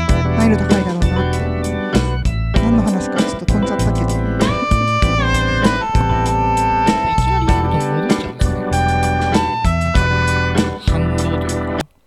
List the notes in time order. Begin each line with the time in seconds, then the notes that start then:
Already playing: E4
0.08 E1 G3 B3 D4 E4, kick, closed hi-hat
0.24 G3 B3 D4 F#4
0.40 closed hi-hat
0.69 G3 D4 F#4 B4, snare, closed hi-hat
0.88 snare
1.00 E1 G3 B3 D4 F#4 A5, kick, closed hi-hat
1.16 D4 F#4 B4 G5
1.33 E5, closed hi-hat
1.62 D5, closed hi-hat
1.93 B1 G3 D4 F#4 B4 F#5, snare, closed hi-hat
2.25 A1 E5, kick, closed hi-hat
2.54 A1 G3 B3 C4 E4 B4, kick, closed hi-hat
2.71 G3 B3 C4 D4
2.87 closed hi-hat
3.17 G3 C4 E4 B4, snare, closed hi-hat
3.33 muted fingered electric bass stroke
3.48 A1 G3 B3 C4 E4, kick, closed hi-hat
3.63 C4 E4 B4
3.79 A1, closed hi-hat
3.95 closed hi-hat
4.09 closed hi-hat
4.40 G3 C4 E4 B4 D5, snare, closed hi-hat
4.71 A2, kick, closed hi-hat
4.88 closed hi-hat
5.02 A1 G3 B3 C4 E4, kick, closed hi-hat
5.18 G3 B3 C4 D4
5.25 C5
5.34 closed hi-hat
5.62 G3 C4 E4 B4, snare, closed hi-hat
5.67 B4
5.83 A4
5.93 A1 G3 B3 C4 G4, kick, closed hi-hat
6.10 C4 E4 B4
6.26 A4, closed hi-hat
6.57 closed hi-hat
6.86 G3 C4 E4 B4, snare, closed hi-hat
7.18 B1, kick, closed hi-hat
7.47 E1 G3 B3 D4 F#4 B4, kick, closed hi-hat
7.63 G3 B3 D4 G4
7.80 closed hi-hat
8.09 G3 D4 F#4 B4, snare, closed hi-hat
8.26 muted fingered electric bass stroke
8.39 E1 F#3 G3 B3 D4, kick, closed hi-hat
8.57 muted fingered electric bass stroke
8.71 E1 G5, closed hi-hat
8.88 closed hi-hat
9.03 closed hi-hat
9.20 snare
9.32 G3 D4 F#4 B4 A5, snare, closed hi-hat
9.64 E2 E5, kick, closed hi-hat
9.81 closed hi-hat
9.94 E1 G3 B3 D4 F#4 B4, kick, closed hi-hat
10.10 G3 B3 D4 F#4
10.27 closed hi-hat
10.55 G3 D4 F#4 B4, snare, closed hi-hat
10.87 E1 G3 B3 D4 E4, kick, closed hi-hat
11.18 closed hi-hat
11.49 closed hi-hat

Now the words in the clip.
難易度高いだろうなって思います。何の話かちょっと飛んじゃったけど、うん、やっぱいきなり入れると戻っちゃうんですかね。あのなんか反動というか